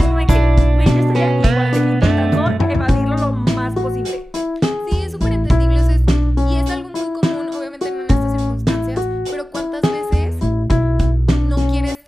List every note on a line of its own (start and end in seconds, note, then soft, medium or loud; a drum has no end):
0.00 0.24 B1 medium
0.00 0.19 E4 medium
0.00 0.32 F#4 medium
0.00 kick medium
0.00 closed hi-hat medium
0.29 0.83 B1 medium
0.29 1.15 D4 medium
0.29 0.67 E4 medium
0.29 kick medium
0.29 closed hi-hat medium
0.29 shaker medium
0.57 kick medium
0.57 closed hi-hat medium
0.86 1.40 B2 loud
0.86 1.05 D4 medium
0.86 snare loud
0.86 closed hi-hat medium
0.86 shaker soft
1.15 1.53 B3 medium
1.15 1.45 C#4 medium
1.15 closed hi-hat medium
1.44 1.98 B2 medium
1.44 2.01 B3 medium
1.44 kick medium
1.44 snare soft
1.44 closed hi-hat medium
1.72 1.92 D4 medium
1.72 snare soft
1.72 closed hi-hat medium
1.72 shaker soft
2.02 2.85 F#2 medium
2.02 2.56 A3 medium
2.02 2.40 D4 medium
2.02 snare medium
2.32 high tom medium
2.32 shaker soft
2.46 mid tom medium
2.60 2.79 E4 medium
2.60 mid tom medium
2.75 floor tom medium
2.88 4.01 A1 medium
2.88 3.27 C#4 medium
2.88 kick medium
2.88 closed hi-hat medium
3.17 closed hi-hat medium
3.47 3.66 E4 medium
3.47 snare medium
3.47 closed hi-hat medium
3.76 4.14 F#4 medium
3.76 closed hi-hat soft
4.05 closed hi-hat medium
4.34 4.53 E4 medium
4.34 closed hi-hat medium
4.62 5.01 G#4 medium
4.62 snare medium
4.62 closed hi-hat medium
4.91 5.19 E2 medium
4.91 closed hi-hat medium
5.21 5.48 A1 medium
5.21 5.40 E4 medium
5.21 closed hi-hat medium
5.50 6.62 B1 medium
5.50 5.89 E4 medium
5.50 kick medium
5.50 closed hi-hat medium
5.79 closed hi-hat soft
6.07 6.27 D4 medium
6.07 snare loud
6.07 closed hi-hat medium
6.37 6.75 C#4 medium
6.37 closed hi-hat medium
6.66 closed hi-hat medium
6.94 7.13 E4 medium
6.94 closed hi-hat medium
7.23 7.61 E4 medium
7.23 snare medium
7.23 closed hi-hat medium
7.52 closed hi-hat medium
7.81 8.00 F#4 medium
7.81 closed hi-hat medium
8.09 9.22 A1 medium
8.09 8.48 C#4 medium
8.09 kick medium
8.09 closed hi-hat medium
8.38 closed hi-hat medium
8.67 8.87 E4 medium
8.67 snare medium
8.67 closed hi-hat medium
8.96 9.35 F#4 medium
8.96 closed hi-hat medium
9.25 closed hi-hat medium
9.54 9.74 E4 medium
9.54 closed hi-hat medium
9.83 10.22 G#4 medium
9.83 snare medium
9.83 closed hi-hat medium
10.12 10.40 E2 medium
10.12 closed hi-hat medium
10.41 10.69 A1 medium
10.41 10.60 E4 medium
10.41 closed hi-hat soft
10.70 11.82 B1 medium
10.70 11.08 E4 medium
10.70 kick medium
10.70 closed hi-hat medium
10.99 kick medium
10.99 closed hi-hat medium
11.28 11.47 D4 medium
11.28 snare medium
11.28 closed hi-hat medium
11.57 11.95 C#4 medium
11.57 snare soft
11.57 closed hi-hat medium
11.87 closed hi-hat medium